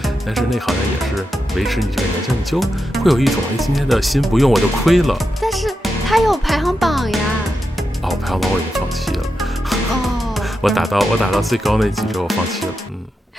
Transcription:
0.04 0.19 C#2 loud
0.04 0.35 G#3 medium
0.04 kick loud
0.04 closed hi-hat medium
0.20 closed hi-hat soft
0.36 0.51 C#2 medium
0.36 0.50 B3 loud
0.36 closed hi-hat medium
0.52 closed hi-hat soft
0.69 0.98 C#2 medium
0.69 0.91 C#4 medium
0.69 snare loud
0.69 closed hi-hat medium
0.85 closed hi-hat soft
1.01 1.16 C#2 loud
1.01 1.23 E4 medium
1.01 closed hi-hat medium
1.17 closed hi-hat soft
1.33 1.62 C#2 medium
1.33 1.55 G#4 medium
1.33 kick loud
1.33 closed hi-hat medium
1.49 snare soft
1.49 closed hi-hat soft
1.65 1.95 G#1 medium
1.65 1.88 B4 medium
1.65 closed hi-hat soft
1.82 closed hi-hat soft
1.98 2.12 G#1 medium
1.98 2.11 C#4 medium
1.98 snare loud
1.98 closed hi-hat medium
2.14 closed hi-hat soft
2.30 2.45 C#2 medium
2.30 2.61 B3 medium
2.30 kick loud
2.30 closed hi-hat medium
2.46 closed hi-hat soft
2.62 2.91 D#1 medium
2.62 2.93 G3 medium
2.62 kick loud
2.62 closed hi-hat medium
2.78 closed hi-hat soft
2.94 3.24 D#1 medium
2.94 3.08 A#3 loud
2.94 closed hi-hat medium
3.11 closed hi-hat soft
3.27 3.41 D#1 medium
3.27 3.49 D4 medium
3.27 snare loud
3.27 closed hi-hat medium
3.43 closed hi-hat soft
3.59 3.88 D#1 medium
3.59 3.81 D#4 medium
3.59 closed hi-hat medium
3.75 closed hi-hat soft
3.91 4.20 D#1 medium
3.91 4.14 G4 medium
3.91 kick loud
3.91 closed hi-hat medium
4.07 closed hi-hat soft
4.23 4.53 D#1 loud
4.23 4.54 G3 medium
4.23 closed hi-hat soft
4.40 closed hi-hat soft
4.56 4.85 D#1 medium
4.56 4.78 A#3 medium
4.56 snare loud
4.56 closed hi-hat medium
4.72 closed hi-hat soft
4.88 5.17 D#1 medium
4.88 5.10 D5 loud
4.88 kick loud
4.88 closed hi-hat medium
5.04 closed hi-hat soft
5.20 5.35 D#1 loud
5.20 5.43 D#4 medium
5.20 kick loud
5.20 closed hi-hat medium
5.36 closed hi-hat soft
5.52 5.67 D#1 medium
5.52 5.75 G4 medium
5.52 closed hi-hat medium
5.69 closed hi-hat soft
5.85 6.14 D#1 medium
5.85 5.98 G3 medium
5.85 snare loud
5.85 closed hi-hat medium
6.01 closed hi-hat soft
6.17 6.32 D#1 medium
6.17 6.30 A#3 medium
6.17 closed hi-hat medium
6.33 closed hi-hat soft
6.49 6.78 D#1 medium
6.49 6.80 G3 loud
6.49 kick loud
6.49 closed hi-hat medium
6.65 closed hi-hat soft
6.81 7.11 D#1 medium
6.81 6.95 A#3 loud
6.81 closed hi-hat soft
6.98 closed hi-hat soft
7.14 7.43 D#1 medium
7.14 7.36 D4 medium
7.14 snare loud
7.14 closed hi-hat medium
7.30 closed hi-hat soft
7.46 7.75 D#1 medium
7.46 7.68 D#4 medium
7.46 kick loud
7.46 closed hi-hat medium
7.62 closed hi-hat soft
7.78 8.07 E1 loud
7.78 8.01 G#4 medium
7.78 kick loud
7.78 closed hi-hat medium
7.94 closed hi-hat soft
8.10 8.40 E1 medium
8.10 8.41 G#3 medium
8.10 closed hi-hat medium
8.27 closed hi-hat soft
8.43 8.58 E1 medium
8.43 8.65 B3 medium
8.43 snare loud
8.43 closed hi-hat medium
8.59 closed hi-hat soft
8.75 9.04 E1 medium
8.75 8.98 C#5 loud
8.75 closed hi-hat medium
8.91 closed hi-hat soft
9.07 9.36 E1 medium
9.07 9.30 E4 medium
9.07 kick loud
9.07 closed hi-hat medium
9.23 closed hi-hat soft
9.40 9.69 E1 medium
9.40 9.62 G#4 medium
9.40 closed hi-hat soft
9.56 closed hi-hat soft
9.72 10.01 E1 medium
9.72 9.85 G#3 medium
9.72 snare loud
9.72 closed hi-hat medium
9.88 closed hi-hat soft
10.04 10.33 E1 medium
10.04 10.18 B3 medium
10.04 kick medium
10.04 closed hi-hat medium
10.20 closed hi-hat soft
10.36 10.51 A1 loud
10.36 10.67 G#3 loud
10.36 kick loud
10.36 closed hi-hat medium
10.53 closed hi-hat soft
10.68 10.83 A1 medium
10.68 10.82 A3 loud
10.68 closed hi-hat medium
10.85 closed hi-hat soft
11.01 11.30 A1 medium
11.01 11.23 C#4 medium
11.01 snare loud
11.01 closed hi-hat medium
11.17 closed hi-hat soft
11.33 11.48 A1 medium
11.33 11.55 E4 medium
11.33 closed hi-hat medium
11.50 closed hi-hat soft
11.65 11.95 A1 medium
11.65 11.88 G#4 medium
11.65 kick loud
11.65 closed hi-hat medium
11.82 closed hi-hat soft
11.98 12.12 A2 loud
11.98 12.20 G#3 medium
11.98 closed hi-hat soft
12.14 closed hi-hat soft
12.30 12.61 G#3 loud
12.30 snare loud
12.30 closed hi-hat loud
12.46 closed hi-hat soft
12.62 12.85 E4 medium
12.62 closed hi-hat medium
12.78 closed hi-hat soft

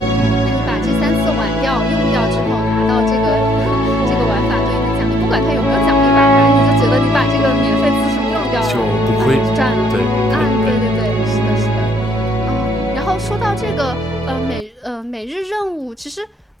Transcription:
0.00 2.42 A1 medium
0.00 0.80 A2 medium
0.00 2.42 A2 medium
0.00 0.81 F#3 medium
0.00 0.43 C#4 medium
0.00 0.24 E4 medium
0.00 1.03 B4 medium
0.00 0.80 C#5 medium
0.00 0.82 C#5 medium
0.00 0.57 F#5 medium
0.04 0.36 C#4 medium
0.04 0.87 E4 medium
0.24 0.56 E4 medium
0.45 0.84 D4 medium
0.45 0.64 F#4 soft
0.63 0.95 E4 medium
0.83 2.42 A2 medium
0.83 2.46 E3 medium
0.83 1.24 C#4 medium
0.83 1.63 E4 medium
0.83 1.61 C#5 medium
0.83 1.22 C#5 medium
0.83 2.48 E5 medium
1.03 1.35 B4 medium
1.22 1.66 D4 medium
1.22 1.54 E4 soft
1.22 1.63 B4 medium
1.42 1.75 B4 soft
1.63 1.96 C#4 soft
1.63 2.44 C#4 medium
1.63 2.06 E4 medium
1.63 2.46 B4 medium
1.63 2.46 E5 medium
1.84 2.17 E4 soft
2.04 2.46 F#4 medium
2.04 2.25 F#4 soft
2.26 2.46 E4 soft
2.45 8.74 A1 medium
2.45 4.00 A2 medium
2.45 8.74 A2 medium
2.45 3.64 A3 loud
2.45 8.74 E4 medium
2.45 3.28 E4 medium
2.45 5.57 A4 medium
2.45 5.57 C#5 medium
2.45 3.68 A5 medium
2.67 2.98 A4 medium
2.87 3.18 E4 soft
3.07 3.37 A4 soft
3.25 3.56 C#4 soft
3.25 3.67 C#4 medium
3.45 3.76 E4 medium
3.64 4.04 C#4 medium
3.64 3.84 F#4 soft
3.64 4.85 F#4 medium
3.64 4.07 C#6 medium
3.84 4.15 E4 soft
4.03 4.35 E3 medium
4.03 5.05 B3 medium
4.03 4.93 B5 medium
4.23 4.55 A4 medium
4.43 4.75 E4 medium
4.63 4.95 A4 soft
4.83 5.15 C#4 soft
4.83 5.25 E4 medium
5.01 5.34 E4 soft
5.22 5.60 A3 medium
5.22 5.42 F#4 soft
5.22 5.62 F#4 medium
5.22 5.64 A5 medium
5.41 5.61 E4 soft
5.61 7.15 A2 medium
5.61 6.79 C#4 loud
5.61 6.03 E4 medium
5.61 11.95 G#4 medium
5.61 8.74 E5 medium
5.61 6.81 C#6 medium
5.81 6.12 G#4 medium
6.00 6.31 E4 medium
6.00 6.40 F#4 medium
6.19 6.51 G#4 soft
6.38 6.70 B3 soft
6.38 8.47 E4 medium
6.58 6.90 E4 soft
6.78 7.19 D4 medium
6.78 6.98 F#4 soft
6.78 7.21 D6 medium
6.98 7.30 E4 medium
7.18 8.74 A2 medium
7.18 8.18 C#4 medium
7.18 8.21 C#6 medium
7.38 7.70 G#4 soft
7.58 7.90 E4 medium
7.78 8.10 G#4 soft
7.99 8.31 B3 medium
8.18 8.38 A3 medium
8.18 8.51 E4 soft
8.18 8.40 A5 medium
8.38 8.78 B3 medium
8.38 8.58 F#4 soft
8.38 8.79 B5 medium
8.59 8.78 E4 soft
8.76 13.60 A1 medium
8.76 10.33 A2 medium
8.76 13.60 A2 medium
8.76 9.94 A3 medium
8.76 9.15 F#4 medium
8.76 11.95 F#4 medium
8.76 13.64 C#5 medium
8.76 9.97 A5 medium
8.98 9.30 G#3 medium
9.18 9.59 E4 medium
9.18 9.49 F#4 soft
9.37 9.69 G#3 soft
9.57 9.89 C#4 soft
9.57 9.98 F#4 medium
9.76 10.09 F#4 soft
9.94 10.36 B3 medium
9.94 10.17 G#4 soft
9.94 10.38 G#4 medium
9.94 10.39 B5 medium
10.17 10.49 F#4 soft
10.35 11.94 A2 soft
10.35 11.16 A3 medium
10.35 10.79 A4 medium
10.35 10.90 A5 medium
10.57 10.89 G#3 soft
10.76 11.09 F#4 soft
10.76 11.20 F#4 medium
10.97 11.29 G#4 soft
11.16 11.77 G#3 medium
11.16 11.50 C#4 soft
11.16 11.99 E4 medium
11.16 11.79 G#5 medium
11.38 11.70 F#4 soft
11.58 11.78 G#4 soft
11.77 11.97 E3 medium
11.77 11.98 F#4 soft
11.77 12.01 E5 medium
11.97 13.60 A2 soft
11.97 13.63 F#3 medium
11.97 13.61 E4 medium
11.97 12.81 F#4 medium
11.97 14.60 B4 soft
11.97 13.66 F#5 medium
12.17 12.50 B4 soft
12.38 12.71 E4 soft
12.59 12.92 B4 soft
12.78 13.12 C#4 soft
12.78 13.22 E4 soft
13.00 13.34 E4 soft
13.21 13.43 F#4 soft
13.21 13.65 G#4 soft
13.43 13.64 E4 soft
13.63 14.60 E1 soft
13.63 14.60 E2 soft
13.63 14.60 E3 medium
13.63 14.60 A4 medium
13.63 14.60 A4 soft
13.63 14.60 D5 soft
13.63 14.60 E5 soft
13.85 14.19 B4 soft
14.07 14.40 A4 soft
14.28 14.60 B4 soft
14.48 14.60 D4 soft

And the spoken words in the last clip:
嗯，那你把这三次玩掉用掉之后，拿到这个这个玩法对应的奖励，不管它有没有奖励吧，反正你就觉得你把这个免费次数用掉了就不亏赚了，对，啊，对对。对，是的，是的。嗯，然后说到这个，呃，每呃每日任务，其实，